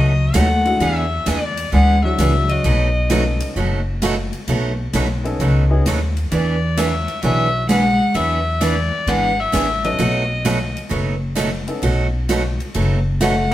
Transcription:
Already playing: C#2 B2 F#3 A3 D#4 F#4 D#5
0.34 D#2 B2 F#3 A3 D#4 F#4 F#5, snare, hi-hat pedal, ride
0.65 G#3 D4 E4 F#4, ride
0.80 E2 E3 F#3 B3 D4 G#4 E5, ride
1.26 E2 E3 B3 D4 G#4 D5, snare, hi-hat pedal, ride
1.57 ride
1.72 D2 E3 G#3 B3 D4 G#4 F#5
2.02 F#3 G#3 D4 E4 F#4 E5
2.18 C#2 E3 B3 D4 G#4, snare, hi-hat pedal, ride
2.49 F#3 D#5, ride
2.64 B1 B2 F#3 A3 D#4 F#4, ride
3.09 B2 F#3 A3 B3 C#4 D#4 F#4 A4, snare, hi-hat pedal, ride
3.40 ride
3.56 F#1 B2 F#3 A3 D#4 F#4
4.02 B2 F#3 A3 D#4 F#4, snare, hi-hat pedal, ride
4.33 ride
4.48 B1 B2 F#3 A3 D#4 F#4, ride
4.93 B1 B2 F#3 A3 D#4 F#4, snare, hi-hat pedal, ride
5.23 B3 C#4 D#4 A4, ride
5.39 C#2 B2 F#3 A3 D#4 F#4, ride
5.69 B3 C#4 D#4 G#4
5.86 D#2 B2 F#3 A3 D#4 F#4, snare, hi-hat pedal, ride
6.17 ride
6.31 E2 E3 B3 D4 G#4 D5, ride
6.77 E3 F#3 B3 D4 G#4 E5, snare, hi-hat pedal, ride
7.08 ride
7.22 B1 E3 F#3 B3 D4 G#4 E5, ride
7.69 E3 G#3 B3 D4 G#4 F#5, snare, hi-hat pedal, ride
8.14 E2 E3 F#3 B3 D4 G#4 E5, ride
8.61 E3 B3 D4 G#4 D5, snare, hi-hat pedal, ride
9.07 G#1 E3 G#3 B3 D4 G#4 F#5, ride
9.40 F#3 E5
9.52 A1 E3 B3 D4 G#4, snare, hi-hat pedal, ride
9.84 F#3 B3 C#4 D#4 A4 D#5, ride
9.99 B1 B2 F#3 A3 D#4 F#4, ride
10.45 B2 F#3 A3 D#4 F#4, snare, hi-hat pedal, ride
10.77 ride
10.89 F#1 B2 F#3 A3 D#4 F#4, ride
11.35 B2 F#3 A3 D#4 F#4, snare, hi-hat pedal, ride
11.67 B3 C#4 D#4 A4, ride
11.82 B1 B2 F#3 A3 D#4 F#4, ride
12.29 B2 F#3 A3 D#4 F#4, snare, hi-hat pedal, ride
12.60 ride
12.74 F#1 B2 F#3 A3 D#4 F#4, ride
13.21 B2 F#3 A3 D#4 F#4 F#5, snare, hi-hat pedal, ride

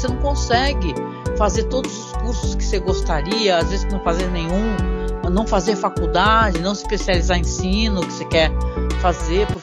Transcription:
Already playing: F#3 A3 B4 A5 D6
0.08 B1 B2 F#3 B3 D4 F#4 A4, kick, closed hi-hat
0.38 closed hi-hat
0.53 B1 F#4, kick
0.67 A3, closed hi-hat
0.96 F#3 B3 D4 A4, closed hi-hat
1.25 B1 F#3 B3 D4 A4 B4, kick, closed hi-hat
1.55 A4, kick, closed hi-hat
1.70 F#3 B3 D4 A4
1.84 finger snap, snare, closed hi-hat
2.14 A1 F#4, closed hi-hat
2.43 G1 G3 B3 D4 A4 G5 B5, kick, closed hi-hat
2.73 closed hi-hat
2.88 G1 G4, kick
3.02 B3, closed hi-hat
3.31 G3 B3 D4 A4, finger snap, snare, closed hi-hat
3.61 G1 G3 B3 D4 A4 B4, kick, closed hi-hat
3.90 closed hi-hat
4.06 G1 G3 B3 D4 A4
4.20 D3 D4, finger snap, snare, closed hi-hat
4.43 G3 G4
4.49 F#1 F#3 F#4, closed hi-hat
4.78 F#1 F#3 C#4 E4 A4 F#5 E6, kick, closed hi-hat
5.08 closed hi-hat
5.24 F#1 F#4, kick
5.37 C#4, cross-stick, closed hi-hat
5.67 F#3 C#4 E4 G4 A4, closed hi-hat
5.96 F#1 F#3 C#4 E4 A4, kick, closed hi-hat
6.26 B4, kick, closed hi-hat
6.41 F#3 C#4 E4 A4, kick
6.55 finger snap, cross-stick, snare, closed hi-hat
6.84 E1 A4, closed hi-hat
7.00 snare
7.14 B1 B2 F#3 B3 D4 F#4 A4 B4 A5 D6, kick, closed hi-hat
7.44 closed hi-hat
7.59 B1 F#4, kick
7.73 A3, closed hi-hat
8.02 F#3 B3 D4 A4, finger snap, snare, closed hi-hat
8.31 B1 F#3 B3 D4 A4 B4, kick, closed hi-hat
8.61 closed hi-hat
8.76 B1 F#3 B3 D4 A4
8.90 F#3 F#4, finger snap, snare, closed hi-hat
9.20 A1 E3 E4, closed hi-hat
9.36 F#3 F#4
9.49 B1 B2 F#3 B3 D4 F#4 A4, kick, closed hi-hat

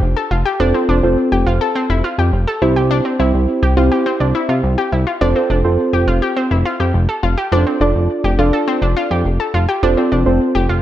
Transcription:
Already playing: D4 F4 G4 A4 C5
0.02 F1
0.17 A4
0.31 F1 F4
0.45 G4
0.60 F1 C4 D4 F4 A4 C5
0.74 C4 F4 A4 C5
0.89 F1 D4
1.03 F1 C4 F4 A4 C5
1.32 F1 G4
1.46 F1 F4
1.61 A4
1.75 C4
1.90 F1 E4
2.04 F4
2.18 F2 G4
2.33 F1
2.47 A4
2.62 C2 C4 E4 G4 C5
2.76 G4
2.91 D4
3.05 C4
3.19 C2 C4 E4 G4 C5
3.34 C2
3.63 C2 G4
3.77 C2 C4 E4 F4 G4 C5
3.92 G4
4.06 C4
4.20 C2 D4
4.35 E4
4.49 C3 F4
4.63 C2
4.78 G4
4.92 C2 E4
5.07 F4
5.21 F1 C4 D4 F4 A4 C5
5.36 C4 F4 A4 C5
5.50 F1 D4
5.64 F1 C4 F4 A4 C5
5.93 F1 G4
6.08 F1 F4
6.22 G4
6.37 C4
6.51 F1 E4
6.65 F4
6.80 F2 G4
6.94 F1
7.09 A4
7.23 F1 F4
7.38 G4
7.52 F1 D4 F4 A4 C5
7.67 C4
7.81 F1 D4 F4 A4 D5
7.95 F1
8.24 F1 G4
8.39 F1 D4 F4 A4 D5
8.53 A4
8.68 C4
8.82 F1 D4
8.97 F4
9.11 F2 G4
9.25 F1
9.40 A4
9.54 F1 F4
9.69 G4
9.83 F1 C4 D4 F4 A4 C5
9.97 C4 F4 A4 D5
10.12 F1 D4
10.26 F1 C4 F4 A4 C5
10.55 F1 G4
10.69 F1 F4

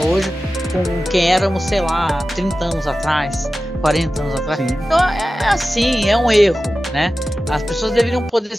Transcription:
Already playing: D3 G3 C4 E4, downlifter
0.02 C2, closed hi-hat
0.13 D5
0.23 C5, clap, closed hi-hat
0.44 C2
0.55 C5, closed hi-hat
0.60 closed hi-hat
0.64 C2, closed hi-hat
0.70 closed hi-hat
0.75 E2
0.85 E1 A4 E5, closed hi-hat
1.06 E3 B3 G4 B4, closed hi-hat
1.26 B4 F5
1.37 E2, closed hi-hat
1.47 G5
1.68 E1, closed hi-hat
1.89 closed hi-hat
2.00 G2
2.09 E1 D5 B5, cross-stick, closed hi-hat
2.20 E1, closed hi-hat
2.30 clap
2.41 D1
2.51 E1 E5, closed hi-hat
2.71 D1 D3 A3 C4 F4 D5, closed hi-hat
2.92 E5
3.03 F2, closed hi-hat
3.18 D1
3.24 F5
3.33 D1, closed hi-hat
3.44 D5
3.54 C5, clap, closed hi-hat
3.65 C1
3.75 F1
3.86 C5, closed hi-hat
3.91 closed hi-hat
3.95 A1, closed hi-hat
4.01 closed hi-hat
4.06 D1
4.16 D1 A4 E5, closed hi-hat
4.37 C5, closed hi-hat
4.57 C5 F5
4.68 D1, closed hi-hat
4.79 G5
4.89 A1
4.99 D1, closed hi-hat
5.20 closed hi-hat
5.40 D1 D5 F5, cross-stick, closed hi-hat
5.51 D1, closed hi-hat
5.61 clap
5.81 D1 D5 E5, closed hi-hat
5.93 closed hi-hat
6.02 C2 G3 E4 C5 D5, closed hi-hat
6.23 D5
6.34 closed hi-hat
6.55 E5
6.64 C2, closed hi-hat
6.75 D5
6.85 C5, clap, closed hi-hat
7.06 C2
7.17 C5, closed hi-hat
7.22 closed hi-hat
7.26 C2, closed hi-hat
7.32 closed hi-hat
7.37 E2
7.47 E1 A4 E5, closed hi-hat
7.68 E3 B3 G4 B4, closed hi-hat
7.88 B4 F5
8.00 E2, closed hi-hat
8.09 G5

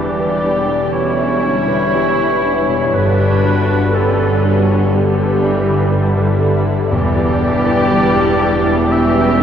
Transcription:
Already playing: E1 E2 B2 D3 E3 G3 B3 D4 G4 B4 D5 B5
0.18 G4 B4
0.44 D4
0.67 G3 B5
0.91 B2 E3 C#4 E4 C#5
1.17 G3 G4
1.43 D3 G3
1.67 B2 B4
1.92 E3 G3 B3 E4 G4
2.17 B2 B4
2.43 E3 G3 D4
2.68 B2 G3
2.93 G1 G2 D3 G3 D4 B4
3.18 D3 G3
3.44 G3 D4 F#4
3.70 B4
3.94 E3 B3 C#4 D4 G4 A4 B4
4.18 G4 B4
4.44 D3 F#4
4.68 G3 B5
4.93 D3 G3 B3 G4
5.18 G3 G4
5.42 E3 D4
5.67 D3 B4
5.92 D3 G3 E4 G4
6.17 D3 B4
6.42 D3 G3 D4
6.67 D3 G3
6.91 E1 E2 E3 G3 B3 D4 E4 G4 D5
7.17 B2 G3
7.41 E3 G3 E4
7.66 E4 B4
7.91 E3 G3 B3 G4 B4
8.16 G4 B4
8.41 G3 E4 E5
8.66 G3 B5
8.90 B2 E3 C#4 G4 E5
9.15 G3 G4

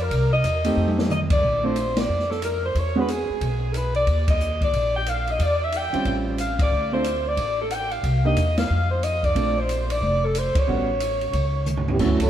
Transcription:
0.01 A#4
0.11 C2, kick, ride
0.33 D#5
0.44 E2, hi-hat pedal, ride
0.64 A3 C4 D#4 G4, ride
0.76 F2
0.88 high tom
0.99 snare
1.10 D#5, hi-hat pedal, mid tom
1.30 D5, kick, ride
1.43 A#1
1.63 A3 C4 D4 F4 C5
1.76 hi-hat pedal, ride
1.97 D5, snare, ride
2.08 F2
2.19 snare
2.31 A4, snare
2.42 A#4, hi-hat pedal, ride
2.65 C5
2.75 E2 C#5, kick, ride
2.96 G#3 B3 D4 F#4 B4
3.08 G#4, hi-hat pedal, ride
3.29 muted upright bass stroke
3.41 B1, kick, ride
3.73 A#4 B4, hi-hat pedal, ride
3.95 D5, ride
4.07 D#2, kick, ride
4.28 D#5, kick, ride
4.40 hi-hat pedal
4.61 D5, kick, ride
4.73 A#1, kick, ride
4.96 G5
5.06 F5, hi-hat pedal, ride
5.27 D#5, ride
5.39 E2 D5, kick, ride
5.62 E5
5.72 G5, hi-hat pedal, ride
5.93 G3 C4 C#4 F4, muted upright bass stroke, ride
6.05 A1, kick, ride
6.38 F5, hi-hat pedal, ride
6.59 D5, kick, ride
6.72 D2
6.93 A3 C4 D4 F4 C5
7.04 hi-hat pedal, ride
7.27 D5
7.37 A1, kick, ride
7.61 A4
7.70 G5, hi-hat pedal, ride
7.91 F5, ride
8.03 C2, kick, ride
8.25 A#3 D4 D#4 G4 D#5
8.36 E2, hi-hat pedal, ride
8.57 F5, snare, ride
8.70 F2
8.91 C5
9.03 D#5, hi-hat pedal, ride
9.23 D5, kick, ride
9.35 A#1 A3 C4 D4 F4, kick, ride
9.58 C5
9.69 hi-hat pedal, ride
9.90 D5, ride
10.02 F1, kick
10.25 A4
10.35 C5, hi-hat pedal, ride
10.55 C#5, muted upright bass stroke, kick, ride
10.67 A1 G3 B3 C#4 F#4
11.00 hi-hat pedal, ride
11.21 ride
11.33 C#2, kick, ride
11.66 hi-hat pedal, mid tom
11.77 floor tom
11.88 E3 B3 C#4 G4, floor tom
11.99 D2 D3 E3 F#3 A3 C#4 E4 F#4, kick, crash
12.20 F#3 C#4 E4 A4, kick, ride

